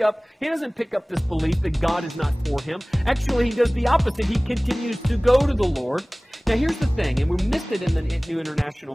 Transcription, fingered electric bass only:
1.17 A#1
1.74 G#1
2.22 A#1
2.93 G#1
3.64 C2
4.35 C2
5.05 G#1
5.41 F#1
6.46 A#1
6.82 A#1
7.39 G#1
7.87 A#1
8.58 G#1

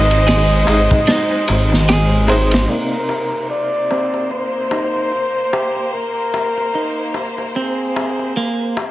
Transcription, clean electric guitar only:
0.27 G#4
1.07 D#4
1.89 G#4
2.29 C5
2.70 A#3
3.91 C4
4.72 D#4
5.53 G4
6.75 D#4
7.56 C4
8.37 A#3

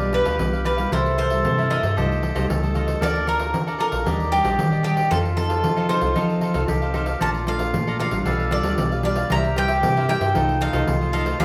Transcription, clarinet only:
Already playing: G4
0.92 A4
1.97 G4
2.49 A4
3.02 A#4
4.06 G4
5.11 F4
6.68 G4
7.20 F4
8.25 A4
9.30 G4
10.35 D#4
10.87 F4
11.40 G#4

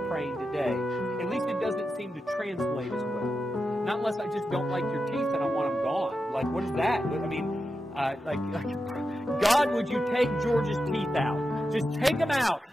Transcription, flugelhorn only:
Already playing: B4
0.37 G4
0.68 B4
1.32 C#5
1.63 D5
2.27 D5
2.60 C#5
2.92 B4
3.55 G#4
4.20 G#4
4.52 B4
5.16 C#5
6.11 A4
6.43 G4
9.29 D5
9.94 B4
10.90 A4
11.21 A4

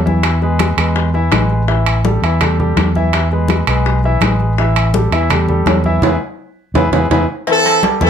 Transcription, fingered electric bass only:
Already playing: E2
0.77 E2
1.31 A1
2.22 E2
2.76 E2
3.67 B1
4.21 A1
5.11 E2
5.66 E2
6.02 E2
6.74 E2
6.92 E2
7.10 E2
8.01 E2

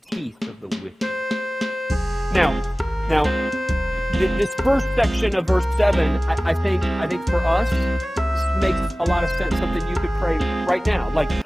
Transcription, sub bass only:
1.91 F1
2.80 G#1
3.70 E1
4.14 F1
4.60 G1
5.04 A#1
5.49 C2
6.39 E2
7.28 A#1
7.72 C2
8.18 C#2
8.62 G1
9.07 F1
9.97 G#1
10.86 E1
11.31 F1

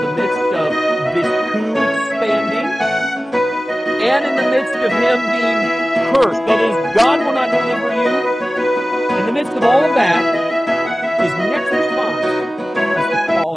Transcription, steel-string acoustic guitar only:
0.00 F#3 B3 D#4 F#4
0.17 B2 F#3 B3 D#4 F#4
0.36 B3 D#4 F#4
0.52 F#3 B3 D#4 F#4
0.70 B2 F#3 B3 D#4 F#4
0.89 F#3 B3 D#4 F#4
1.05 B3 D#4 F#4
1.23 B2 F#3 B3 D#4 F#4
1.42 B3 D#4
1.58 F#3 B3 D#4 F#4
1.75 A2 E3 A3 C#4 A4
1.93 A3 C#4 A4
2.10 E3 A3 C#4 A4
2.27 A2 E3 A3 C#4 A4
2.46 E3 A3 C#4 A4
2.62 A3 C#4 A4
2.80 A2 E3 A3 C#4 A4
2.98 A3 C#4 A4
3.15 E3 A3 C#4 A4
3.32 B2 F#3 B3 D#4 F#4
3.51 B3 D#4 F#4
3.68 F#3 B3 D#4 F#4
3.85 B2 F#3 B3 D#4 F#4
4.04 F#3 B3 D#4 F#4
4.21 B3 D#4 F#4
4.37 B2 F#3 B3 D#4 F#4
4.57 B3 D#4 F#4
4.73 F#3 B3 D#4 F#4
4.91 E2 B2 E3 B3 E4 G#4
5.09 E3 B3 E4 G#4
5.26 E3 B3 E4 G#4
5.42 E2 B2 E3 B3 E4 G#4
5.62 E3 B3 E4 G#4
5.78 E3 B3 E4 G#4
5.95 E2 B2 E3 B3 E4 G#4
6.14 E3 B3 E4 G#4
6.30 E3 B3 E4 G#4
6.47 E2 B2 E3 B3 E4 G#4
6.66 E3 B3 E4 G#4
6.83 E3 B3 E4 G#4
7.00 E2 B2 E3 B3 E4 G#4
7.19 E3 B3 E4 G#4
7.35 E3 B3 E4 G#4
7.51 E2 B2 E3 B3 E4 G#4
7.71 E3 B3 E4 G#4
7.87 E3 B3 E4 G#4
8.04 B2 F#3 B3 D#4 F#4
8.23 B3 D#4 F#4
8.39 F#3 B3 D#4 F#4
8.56 B2 F#3 B3 D#4 F#4
8.75 F#3 B3 D#4 F#4
8.92 B3 D#4 F#4
9.09 B2 F#3 B3 D#4 F#4
9.27 B3 D#4 F#4
9.44 F#3 B3 D#4 F#4
9.61 E2 B2 E3 B3 E4 G#4
9.79 E3 B3 E4 G#4
9.96 E3 B3 E4 G#4
10.14 E2 B2 E3 B3 E4 G#4
10.32 E3 B3 E4 G#4
10.50 E3 B3 E4 G#4
10.67 E2 B2 E3 B3 E4 G#4
10.85 E3 B3 E4 G#4
11.02 E3 B3 E4 G#4
11.18 B2 F#3 B3 E4 F#4
11.38 B3 E4 F#4
11.54 F#3 B3 E4 F#4
11.71 B2 F#3 B3 D#4 F#4
11.89 F#3 B3 D#4 F#4
12.06 B3 D#4 F#4
12.22 B2 F#3 B3 D#4 F#4
12.41 B3 D#4 F#4
12.58 F#3 B3 D#4 F#4
12.74 E2 B2 F#3 G#3 B3 E4
12.94 F#3 G#3 B3 E4
13.10 F#3 G#3 B3 E4
13.28 E2 B2 F#3 G#3 B3 E4

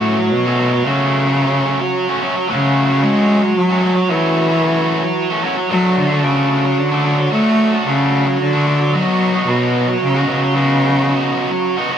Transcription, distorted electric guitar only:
Already playing: F#3 A3 C#4 F#4
0.19 muted distorted electric guitar stroke
0.45 A3 C#4 F#4
0.59 F#3 A3 C#4 F#4
0.73 muted distorted electric guitar stroke
0.86 F#3 A3 C#4 F#4
1.26 A3 C#4 F#4
1.40 F#3 A3 C#4 F#4
1.80 muted distorted electric guitar stroke
2.08 A3 C#4 F#4
2.21 F#3 A3 C#4 F#4
2.35 muted distorted electric guitar stroke
2.49 F#3 A3 C#4 F#4
2.89 A3 C#4 F#4
3.02 F#3 A3 C#4 F#4
3.42 muted distorted electric guitar stroke
3.69 A3 C#4 F#4
3.82 F#3 A3 C#4 F#4
3.95 muted distorted electric guitar stroke
4.09 F#3 A3 C#4 F#4
4.49 A3 C#4 F#4
4.62 F#3 A3 C#4 F#4
5.03 muted distorted electric guitar stroke
5.30 A3 C#4 F#4
5.43 F#3 A3 C#4 F#4
5.57 muted distorted electric guitar stroke
5.70 F#3 A3 D4 F#4
6.10 A3 D4 F#4
6.23 F#3 A3 D4 F#4
6.65 muted distorted electric guitar stroke
6.91 A3 D4 F#4
7.04 F#3 A3 D4 F#4
7.18 muted distorted electric guitar stroke
7.31 F#3 A3 D4 F#4
7.72 A3 D4 F#4
7.86 F#3 A3 D4 F#4
8.27 muted distorted electric guitar stroke
8.53 A3 D4 F#4
8.66 F#3 A3 D4 F#4
8.80 muted distorted electric guitar stroke
8.93 F#3 B3 D#4 F#4
9.33 B3 D#4 F#4
9.47 F#3 B3 D#4 F#4
9.88 muted distorted electric guitar stroke
10.14 B3 D#4 F#4
10.28 F#3 B3 D#4 F#4
10.42 muted distorted electric guitar stroke
10.55 F#3 B3 D#4 F#4
10.97 B3 D#4 F#4
11.10 F#3 B3 D#4 F#4
11.51 muted distorted electric guitar stroke
11.77 B3 D#4 F#4
11.90 F#3 B3 D#4 F#4

